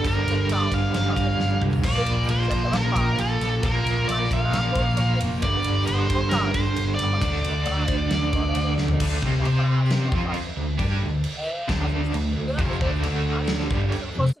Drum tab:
CC |----------------|x---------------|----------------|----------------|
RD |x-x-x-x-x-x-----|--x-x-x-x-x-x-x-|x-x-x-x-x-x-x-x-|x-x-x-x-x-x-x-x-|
SD |--------o---o---|--------o-----o-|--------o-------|--------o-----o-|
T2 |--------------o-|----------------|----------------|----------------|
FT |---------------o|----------------|----------------|----------------|
BD |o-----o---o-----|o-----o---o-----|o-----o---o-----|o-----o---o-----|

CC |----------------|x---x---x---x---|x---x---x---x---|x---x---x---x---|
RD |x-x-x-x-x-x-x---|----------------|----------------|----------------|
SD |--------o-----o-|--------o-------|--------o-------|--------oo------|
T2 |----------------|----------------|----------------|----------------|
FT |---------------o|----------------|----------------|----------------|
BD |o-----o---o-----|o-o-------o-----|o-------o-------|o-o-------o-----|